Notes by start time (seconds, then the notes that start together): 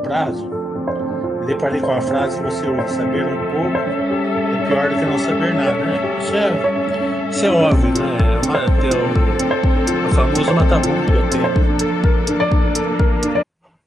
Already playing: F3
0.03 C4 D4 A4
0.15 C4
0.28 F4
0.52 A4
0.75 C4
0.88 C5
0.99 C4
1.11 C4
1.23 F4
1.47 A4
1.72 C4
1.83 C5
1.95 C4 E5
2.07 C4
2.19 F4
2.43 A4
2.67 C4
2.79 C5
2.91 C4
3.03 C4
3.14 F4
3.39 A4
3.63 C4
3.75 C5
3.87 G3 C#4
3.98 C#4
4.10 G4
4.35 A4
4.59 C#4
4.71 C#5
4.83 C#4
4.95 C#4
5.06 G4
5.31 A4
5.55 C#4
5.67 C#5
5.79 C#4
5.92 C#4
6.03 G4
6.27 A4
6.52 C#4
6.64 C#5
6.76 C#4
6.88 C#4
7.00 C#4
7.36 C#4
7.48 E4
7.59 C#4
7.71 F3 C4 D4 A4, kick
7.83 C4
7.95 F4, closed hi-hat
8.19 A4, kick
8.42 C4, closed hi-hat
8.55 C5
8.67 C4, kick
8.78 C4
8.91 F4, closed hi-hat
9.15 A4, kick
9.39 C4, closed hi-hat
9.51 C5
9.63 C4, kick
9.75 C4
9.87 F4, closed hi-hat
10.11 A4, kick
10.35 C4, closed hi-hat
10.48 C5
10.60 C4, kick
10.71 C4
10.83 F4, closed hi-hat
11.08 A4, kick
11.32 C4, closed hi-hat
11.44 C5
11.56 A#3 D4, kick
11.68 D4
11.79 A4, closed hi-hat
12.04 A#4, kick
12.27 D4, closed hi-hat
12.40 D5
12.52 D4, kick
12.63 D4
12.75 A4, closed hi-hat
12.99 A#4, kick
13.23 D4, closed hi-hat
13.35 D5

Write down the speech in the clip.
Prazo, me deparei com a frase que você usa: saber um pouco é pior do que não saber nada. É, isso é isso é óbvio, né? É, uma, é, o, é o famoso mataburro do tênis. Né?